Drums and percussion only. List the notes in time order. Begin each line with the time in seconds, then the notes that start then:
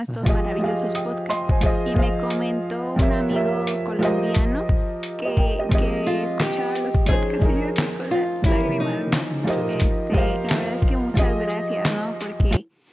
0.26 kick, closed hi-hat
0.95 closed hi-hat
1.30 closed hi-hat
1.49 kick
1.61 kick, closed hi-hat
1.96 kick
2.30 closed hi-hat
2.99 kick, closed hi-hat
3.67 closed hi-hat
4.03 closed hi-hat
4.34 kick, closed hi-hat
4.69 kick
5.03 closed hi-hat
5.37 kick
5.72 kick, closed hi-hat
6.40 snare, clap, closed hi-hat
6.75 closed hi-hat
6.94 kick
7.06 kick, closed hi-hat
7.42 kick
7.76 snare, clap, closed hi-hat
8.44 kick, closed hi-hat
9.12 snare, clap, closed hi-hat
9.47 closed hi-hat
9.80 kick, closed hi-hat
10.14 kick
10.49 snare, clap, closed hi-hat
10.82 kick
11.17 kick, closed hi-hat
11.49 shaker
11.85 snare, clap, closed hi-hat
12.21 closed hi-hat, shaker
12.40 kick
12.53 closed hi-hat